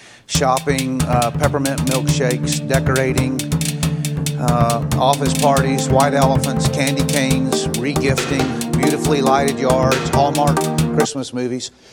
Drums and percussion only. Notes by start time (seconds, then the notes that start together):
0.35 closed hi-hat, high conga
0.57 closed hi-hat
0.69 high conga
0.78 closed hi-hat
1.00 closed hi-hat, high conga
1.13 low conga
1.22 closed hi-hat
1.34 high conga
1.43 closed hi-hat, low conga
1.65 closed hi-hat
1.78 closed hi-hat, high conga
1.87 closed hi-hat
1.91 closed hi-hat
1.94 closed hi-hat
2.08 closed hi-hat, high conga
2.31 closed hi-hat
2.43 high conga
2.52 closed hi-hat
2.74 closed hi-hat, high conga
2.86 low conga
2.96 closed hi-hat
3.09 high conga
3.17 closed hi-hat, low conga
3.39 closed hi-hat
3.52 closed hi-hat, high conga
3.61 closed hi-hat
3.65 closed hi-hat
3.68 closed hi-hat
3.83 closed hi-hat, high conga
4.05 closed hi-hat
4.17 high conga
4.26 closed hi-hat
4.48 closed hi-hat, high conga
4.61 low conga
4.70 closed hi-hat
4.82 high conga
4.91 closed hi-hat, low conga
5.13 closed hi-hat
5.26 closed hi-hat, high conga
5.35 closed hi-hat
5.39 closed hi-hat
5.42 closed hi-hat
5.57 closed hi-hat, high conga
5.78 closed hi-hat
5.90 high conga, low conga
6.00 closed hi-hat
6.22 closed hi-hat, high conga
6.35 low conga
6.44 closed hi-hat
6.56 high conga
6.65 closed hi-hat, low conga
6.87 closed hi-hat
6.99 closed hi-hat, high conga
7.09 closed hi-hat
7.13 closed hi-hat
7.16 closed hi-hat
7.30 closed hi-hat, high conga
7.52 closed hi-hat
7.65 high conga
7.74 closed hi-hat
7.96 closed hi-hat, high conga
8.08 low conga
8.18 snare, closed hi-hat
8.30 high conga
8.39 snare, closed hi-hat, low conga
8.61 closed hi-hat
8.73 closed hi-hat, high conga
8.83 closed hi-hat
8.87 closed hi-hat
8.90 closed hi-hat
9.05 closed hi-hat, high conga
9.26 closed hi-hat
9.38 high conga
9.48 closed hi-hat
9.70 closed hi-hat, high conga
9.83 low conga
9.92 snare, closed hi-hat
10.05 high conga
10.13 closed hi-hat, low conga
10.35 closed hi-hat
10.47 closed hi-hat, high conga
10.57 closed hi-hat
10.61 closed hi-hat
10.64 closed hi-hat
10.78 closed hi-hat, high conga
11.00 closed hi-hat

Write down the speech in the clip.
shopping, uh, peppermint milkshakes, decorating, uh, office parties, white elephants, candy canes, regifting, beautifully lighted yards, Hallmark Christmas movies.